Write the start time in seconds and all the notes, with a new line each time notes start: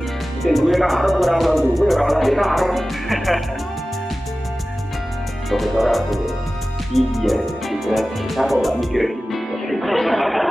Already playing: C2 F4 A#4 D5 A#5
0.03 A#3 C4 D4
0.07 F4 G4, shaker
0.20 snare, high bongo, shaker
0.40 high conga, shaker
0.55 C2 C5, mid tom, shaker
0.73 kick, high bongo, low conga, shaker
0.89 D5, shaker
1.08 high conga, shaker
1.22 C2, shaker
1.41 kick, snare, mid tom, high bongo, shaker
1.56 high conga, shaker
1.75 low conga, shaker
1.89 G1, high bongo, shaker
2.09 high conga, shaker
2.21 A3 C4 D4 F4 G4 F5 A5, mid tom, shaker
2.26 C5
2.43 shaker
2.57 C5, high bongo, high conga, shaker
2.72 A3 C4 D4
2.76 F4 G4, shaker
2.90 snare, shaker
3.09 mid tom, high bongo, high conga, shaker
3.24 G1, shaker
3.43 kick, low conga, shaker
3.58 D2 G4, shaker
3.77 high bongo, high conga, shaker
3.92 mid tom, shaker
4.11 C2, kick, snare, shaker
4.25 A4, high bongo, high conga, shaker
4.45 low conga, shaker
4.59 G1, kick, shaker
4.78 mid tom, high conga, shaker
4.91 F1 A#3 C4 D#4 F4 G4 F5 A#5 D#6, kick, high bongo, shaker
5.12 shaker
5.27 D#5, high conga, shaker
5.42 A#3 D#4, high bongo, shaker
5.48 F4 G4
5.60 C5, snare, mid tom, shaker
5.79 high conga, shaker
5.94 F1 C5, shaker
6.12 kick, high bongo, low conga, shaker
6.28 shaker
6.46 mid tom, high conga, shaker
6.61 F1, high bongo, shaker
6.80 kick, snare, shaker
6.95 high conga, shaker
7.14 low conga, shaker
7.28 D2 E5 A5 D6, mid tom, high bongo, shaker
7.48 high conga, shaker
7.61 A3 C4 D4 E4 G4, shaker
7.82 high bongo, shaker
7.97 B4, high conga, shaker
8.12 A3 C4 D4, mid tom
8.16 E4 G4, shaker
8.30 A4, snare, shaker
8.49 high bongo, high conga, shaker
8.64 D2 C5, shaker
8.83 kick, low conga, shaker
9.30 A3 C4 D4 E4 F#4
9.98 A3 C4 D4 A4